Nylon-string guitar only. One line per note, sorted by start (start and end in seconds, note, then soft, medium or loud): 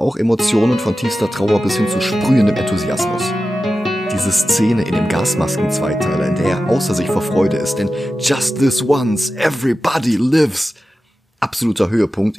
0.39 0.70 G#3 medium
0.39 0.70 G#4 loud
0.72 1.03 B3 medium
0.72 1.02 B4 medium
1.04 1.45 A#3 medium
1.04 1.45 A#4 medium
1.48 1.69 G#3 medium
1.48 1.68 G#4 medium
1.69 2.10 F#3 medium
1.69 2.10 F#4 medium
2.12 2.53 G#3 medium
2.12 2.53 G#4 loud
2.56 2.97 F#3 medium
2.56 2.96 F#4 medium
2.99 3.20 F3 medium
2.99 3.19 F4 medium
3.20 3.61 F#3 medium
3.20 3.61 F#4 medium
3.63 3.84 G#3 medium
3.63 3.84 G#4 medium
3.85 4.16 F#3 medium
3.85 4.16 F#4 loud
4.18 4.48 B3 medium
4.18 4.48 B4 medium
4.49 4.90 A#3 medium
4.49 4.90 A#4 medium
4.92 5.13 G#3 medium
4.92 5.13 G#4 medium
5.15 5.56 F#3 medium
5.15 5.55 F#4 medium
5.57 5.98 G#3 medium
5.57 5.98 G#4 medium
6.00 6.41 F#3 medium
6.00 6.41 F#4 medium
6.45 6.65 F3 medium
6.45 6.65 F4 medium
6.66 7.07 F#3 medium
6.66 7.06 F#4 medium
7.09 7.29 G#3 medium
7.09 7.29 G#4 medium
7.30 8.56 G#3 medium